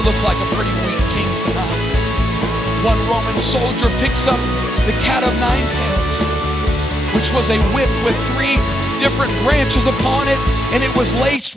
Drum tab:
CC |x-x-x-x-x-x-x-x-|x-x-x-x-x-x-x-x-|x-x-x-x-x-x-x-x-|x-x-x-x-x-x-x-x-|
SD |----o-------o---|---oo-------o---|----o-------o---|----o-------o---|
BD |o-o-----o-------|o-o-----o-------|o-o-----o-----o-|--o-----o-------|

CC |x-x-x-x-x-x-x-x-|x-x-x-x-x-x-x-x-|
SD |----o-------o---|---oo-------o---|
BD |o-o-----o-------|o-o-----o-------|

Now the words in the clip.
look like a pretty weak king tonight. One Roman soldier picks up the cat of nine tails which was a whip with three different branches upon it, and it was laced